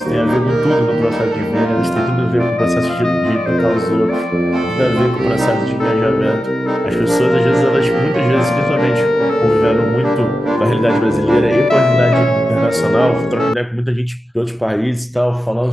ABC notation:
X:1
M:4/4
L:1/16
Q:1/4=142
K:none
V:1 name="Clarinet"
G8 z8 | z6 d2 _e3 f e3 d | c _B2 A3 d8 z2 | z6 A4 _B2 B2 A2 |
_B12 _d2 =d2- | d2 _B4- B A4 B3 G2- | G3/2 G/2 F2 E6 z2 d2 e2- | e2 ^c3 c2 _B4 c3 A2 |]
V:2 name="Violin"
z4 _B4 G A2 B A G2 F- | F4- F z8 z3 | z8 z2 A6 | G4- G z8 z3 |
z4 F4 G4 F4 | z16 | z16 | z16 |]
V:3 name="Accordion"
z2 [G,_B,_E] z3 [G,B,E] z3 [G,B,E] z3 [G,B,E] z | z2 [A,CF] z3 [A,CF] z3 [A,CF] z3 [A,CF] z | z2 [A,CF] z3 [A,CF] z3 [A,CF] z3 [A,CF] z | z2 [G,C_E] z3 [G,CE] z3 [G,CE] z3 [G,CE] z |
z2 [F,_B,D] z3 [F,B,D] z3 [F,B,C] z3 [F,B,C] z | z2 [G,_B,D] z3 [G,B,^C] z3 [G,B,D] z3 [G,B,D] z | z2 [G,_B,D] z3 [G,B,D] z3 [G,B,D] z3 [G,B,F] z | z2 [E,A,^C] z3 [E,A,C] z3 [E,A,C] z3 [E,A,C] z |]
V:4 name="Tuba" clef=bass
_E,,4 E,,4 E,,4 E,,4 | F,,4 F,,4 F,,4 F,,4 | F,,4 F,,4 F,,4 D,,4 | C,,4 C,,4 C,,4 C,,4 |
_B,,,4 B,,,4 B,,,4 A,,,2 G,,,2 | G,,,4 G,,,4 D,,4 G,,,2 z2 | G,,,4 G,,,4 D,,4 G,,,2 z2 | A,,,4 A,,,4 E,,4 A,,,2 z2 |]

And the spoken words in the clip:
Isso tem a ver com tudo no processo de vendas, tem tudo a ver com o processo de, de educar os outros, tem tudo a ver com o processo de engajamento. As pessoas, às vezes, elas, muitas vezes, principalmente convivendo muito com a realidade brasileira e com a realidade internacional, troco ideia com muita gente de outros países e tal, falando